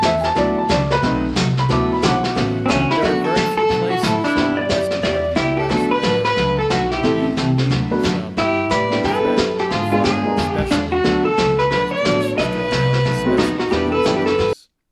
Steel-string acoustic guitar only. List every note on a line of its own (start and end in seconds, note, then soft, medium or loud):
0.02 0.13 C#3 medium
0.02 0.14 E3 medium
0.02 0.14 A3 medium
0.02 0.14 C#4 medium
0.02 0.14 F#4 medium
0.35 0.56 D3 medium
0.35 0.57 F#3 medium
0.35 0.57 A3 medium
0.35 0.57 D4 medium
0.35 0.57 F#4 medium
0.35 0.57 B4 medium
0.68 0.80 D3 medium
0.68 0.80 F#3 medium
0.68 0.80 A3 medium
0.68 0.80 D4 medium
0.68 0.81 F#4 medium
0.68 0.81 B4 medium
1.02 1.23 B2 medium
1.02 1.24 F#3 medium
1.02 1.24 A3 medium
1.02 1.24 D#4 medium
1.02 1.24 F#4 medium
1.36 1.47 B2 medium
1.36 1.47 F#3 medium
1.36 1.47 A3 medium
1.36 1.47 D#4 medium
1.36 1.47 F#4 medium
1.69 1.90 D3 medium
1.69 1.90 F#3 medium
1.69 1.90 A3 medium
1.69 1.90 D4 medium
1.69 1.90 F#4 medium
1.69 1.91 B4 medium
2.02 2.13 D3 medium
2.02 2.14 F#3 medium
2.02 2.14 A3 medium
2.02 2.14 D4 medium
2.02 2.14 F#4 medium
2.02 2.14 B4 medium
2.35 2.56 C#3 medium
2.35 2.57 E3 medium
2.35 2.57 A3 medium
2.35 2.57 C#4 medium
2.35 2.57 F#4 medium
2.68 2.80 C#3 medium
2.68 2.80 E3 medium
2.68 2.80 A3 medium
2.68 2.80 C#4 medium
2.68 2.81 F#4 medium
3.01 3.23 D3 medium
3.01 3.23 F#3 medium
3.01 3.23 A3 medium
3.01 3.23 D4 medium
3.01 3.24 F#4 medium
3.01 3.24 B4 medium
3.35 3.47 D3 medium
3.35 3.47 F#3 medium
3.35 3.47 A3 medium
3.35 3.47 D4 medium
3.35 3.47 F#4 medium
3.35 3.47 B4 medium
3.69 3.90 D3 medium
3.69 3.90 F#3 medium
3.69 3.90 A3 medium
3.69 3.90 D4 medium
3.69 3.91 F#4 medium
3.69 3.91 B4 medium
4.02 4.14 D3 medium
4.02 4.14 F#3 medium
4.02 4.14 A3 medium
4.02 4.14 D4 medium
4.02 4.14 F#4 medium
4.02 4.14 B4 medium
4.36 4.57 G3 medium
4.36 4.57 B3 medium
4.36 4.57 E4 medium
4.36 4.57 G4 medium
4.69 4.80 G3 medium
4.69 4.81 B3 medium
4.69 4.81 E4 medium
4.69 4.81 G4 medium
5.02 5.23 G3 medium
5.02 5.24 B3 medium
5.02 5.24 E4 medium
5.02 5.24 G4 medium
5.35 5.47 G3 medium
5.35 5.47 B3 medium
5.35 5.48 E4 medium
5.35 5.48 G4 medium
5.69 5.90 D3 medium
5.69 5.90 F#3 medium
5.69 5.91 A3 medium
5.69 5.91 D4 medium
5.69 5.91 F#4 medium
5.69 5.91 B4 medium
6.02 6.14 D3 medium
6.02 6.14 F#3 medium
6.02 6.14 A3 medium
6.02 6.14 D4 medium
6.02 6.15 F#4 medium
6.02 6.14 B4 medium
6.36 6.57 D3 medium
6.36 6.57 F#3 medium
6.36 6.58 A3 medium
6.36 6.58 D4 medium
6.36 6.58 F#4 medium
6.36 6.58 B4 medium
6.70 6.81 D3 medium
6.70 6.81 F#3 medium
6.70 6.81 A3 medium
6.70 6.82 D4 medium
6.70 6.82 F#4 medium
6.70 6.82 B4 medium
7.03 7.24 E3 medium
7.03 7.25 G3 medium
7.03 7.25 C4 medium
7.03 7.25 E4 medium
7.03 7.25 A4 medium
7.37 7.48 E3 medium
7.37 7.48 G3 medium
7.37 7.48 C4 medium
7.37 7.49 E4 medium
7.37 7.49 A4 medium
7.70 7.91 D3 medium
7.70 7.91 F#3 medium
7.70 7.91 A3 medium
7.70 7.92 D4 medium
7.70 7.92 F#4 medium
7.70 7.92 B4 medium
8.03 8.14 D3 medium
8.03 8.15 F#3 medium
8.03 8.15 A3 medium
8.03 8.15 D4 medium
8.03 8.15 F#4 medium
8.03 8.15 B4 medium
8.37 8.58 G3 medium
8.37 8.58 B3 medium
8.37 8.59 E4 medium
8.37 8.59 G4 medium
8.70 8.81 G3 medium
8.70 8.82 B3 medium
8.70 8.82 E4 medium
8.70 8.82 G4 medium
9.03 9.25 G3 medium
9.03 9.25 B3 medium
9.03 9.25 E4 medium
9.03 9.25 G4 medium
9.36 9.48 G3 medium
9.36 9.48 B3 medium
9.36 9.49 E4 medium
9.36 9.49 G4 medium
9.70 9.92 D3 medium
9.70 9.92 G#3 medium
9.70 9.92 B3 medium
9.70 9.92 F4 medium
9.70 9.92 G#4 medium
10.04 10.15 D3 medium
10.04 10.15 G#3 medium
10.04 10.15 B3 medium
10.04 10.16 F4 medium
10.04 10.16 G#4 medium
10.37 10.58 D3 medium
10.37 10.58 G#3 medium
10.37 10.59 B3 medium
10.37 10.59 F4 medium
10.37 10.59 G#4 medium
10.70 10.82 D3 medium
10.70 10.82 G#3 medium
10.70 10.82 B3 medium
10.70 10.82 F4 medium
10.70 10.83 G#4 medium
11.04 11.25 D3 medium
11.04 11.25 F#3 medium
11.04 11.25 A3 medium
11.04 11.26 D4 medium
11.04 11.26 F#4 medium
11.04 11.26 B4 medium
11.37 11.49 D3 medium
11.37 11.49 F#3 medium
11.37 11.49 A3 medium
11.37 11.49 D4 medium
11.37 11.49 F#4 medium
11.37 11.49 B4 medium
11.71 11.92 D3 medium
11.71 11.92 F#3 medium
11.71 11.92 A3 medium
11.71 11.93 D4 medium
11.71 11.93 F#4 medium
11.71 11.93 B4 medium
12.05 12.16 D3 medium
12.05 12.16 F#3 medium
12.05 12.16 A3 medium
12.05 12.16 D4 medium
12.05 12.16 F#4 medium
12.05 12.17 B4 medium
12.38 12.59 B2 medium
12.38 12.59 F#3 medium
12.38 12.59 A3 medium
12.38 12.60 D#4 medium
12.38 12.60 F#4 medium
12.71 12.82 B2 medium
12.71 12.82 F#3 medium
12.71 12.83 A3 medium
12.71 12.83 D#4 medium
12.71 12.83 F#4 medium
13.04 13.26 B2 medium
13.04 13.26 F#3 medium
13.04 13.26 A3 medium
13.04 13.26 D#4 medium
13.04 13.26 F#4 medium
13.37 13.49 B2 medium
13.37 13.49 F#3 medium
13.37 13.49 A3 medium
13.37 13.49 D#4 medium
13.37 13.50 F#4 medium
13.71 13.92 E3 medium
13.71 13.92 B3 medium
13.71 13.93 D4 medium
13.71 13.93 G4 medium
14.04 14.16 E3 medium
14.04 14.16 B3 medium
14.04 14.16 D4 medium
14.04 14.16 G4 medium
14.37 14.53 E3 medium
14.37 14.53 B3 medium
14.37 14.53 D4 medium
14.37 14.53 G4 medium